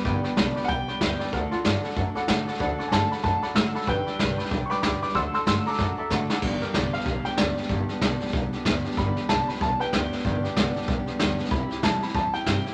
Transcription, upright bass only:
X:1
M:4/4
L:1/8
Q:"Swing" 1/4=188
K:G
V:1 name="Upright bass" clef=bass
G,,, z C,, z B,,, z D,, z | D,, z G,, z F,, z A,, z | D,, z G,, z F,, z A,, z | G,,, z C,, z B,,, z ^C,, z |
D,, z G,, z F,, z A,, z | G,,, z C,, z B,,, z D,, z | G,,, z C,, z B,,, z D,, z | G,,, z C,, z B,,, z D,, z |
G,,, z C,, z B,,, z D,, z | C,, z E,, z E,, z G,, z |]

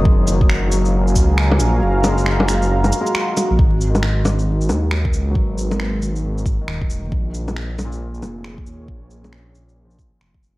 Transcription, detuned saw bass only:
X:1
M:4/4
L:1/16
Q:"Swing 16ths" 1/4=136
K:G#dor
V:1 name="Detuned saw bass" clef=bass
F,,,6 F,,,4 C,,4 A,,,2 | F,,,6 F,,,4 z4 z A,,, | G,,,6 G,,,4 D,,4 C,,2 | G,,,6 G,,,4 G,,, z D,,,2 D,,, F,,, |
A,,,6 A,,,4 E,,,4 D,,2 | A,,,6 A,,,4 A,,, z E,,,2 E,,, z |]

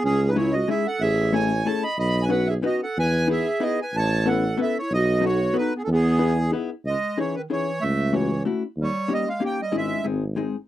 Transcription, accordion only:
X:1
M:3/4
L:1/16
Q:1/4=186
K:E
V:1 name="Accordion"
G3 B c2 d2 e2 f2 | e4 g4 a2 b2 | b3 g f2 e2 d2 f2 | g4 e4 d2 g2 |
a4 f4 e2 c2 | d4 c4 B2 G A | G8 z4 | [K:C#m] d4 c2 B2 c4 |
e4 c4 z4 | c4 d2 ^e2 =g2 d2 | e4 z8 |]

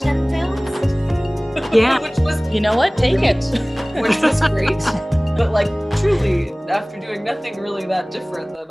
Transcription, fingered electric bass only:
X:1
M:4/4
L:1/8
Q:"Swing 16ths" 1/4=112
K:Ebdor
V:1 name="Fingered electric bass" clef=bass
D,,2 z A,,,4- A,,, | E,,2 z B,,,4- B,,, | A,,,2 z E,,3 A,,, C,, | z8 |]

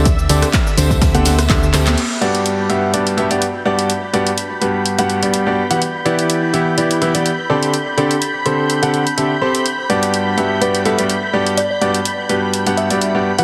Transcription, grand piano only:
X:1
M:4/4
L:1/16
Q:"Swing 16ths" 1/4=125
K:G
V:1 name="Grand piano"
z2 [D,CGAd] z3 [D,CGAc]3 [D,CGAf]2 z [D,CGAe] z [CGAc]2 | z2 [G,,B,FGd]4 [G,,B,FGe]2 [G,,B,FGd]2 [G,,B,FGe] [G,,B,FGd] z2 [G,,B,FGd]2 | z2 [G,,B,FGd] z3 [G,,B,FGB]3 [G,,B,FGf]2 [G,,B,FGd]2 [G,,B,FGd] z [E,B,FGf] | z2 [E,B,EGd]4 [E,B,EGe]2 [E,B,EGd]2 [E,B,EGe] [E,B,EGd] z2 [D,CGAd]2 |
z2 [D,CGAd] z3 [D,CGAc]3 [D,CGAf]2 z [D,CGAe] z [CGAc]2 | z2 [G,,B,FGd]4 [G,,B,FGe]2 [G,,B,FGd]2 [G,,B,FGe] [G,,B,FGd] z2 [G,,B,FGd]2 | z2 [G,,B,FGd] z3 [G,,B,FGB]3 [G,,B,FGf]2 [G,,B,FGd]2 [G,,B,FGd] z [E,B,FGf] |]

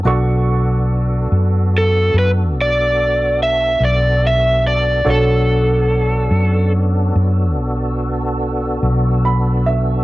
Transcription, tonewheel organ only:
X:1
M:12/8
L:1/8
Q:3/8=48
K:Bm
V:1 name="Tonewheel organ"
[B,DFA]12 | [B,DFA]12 |]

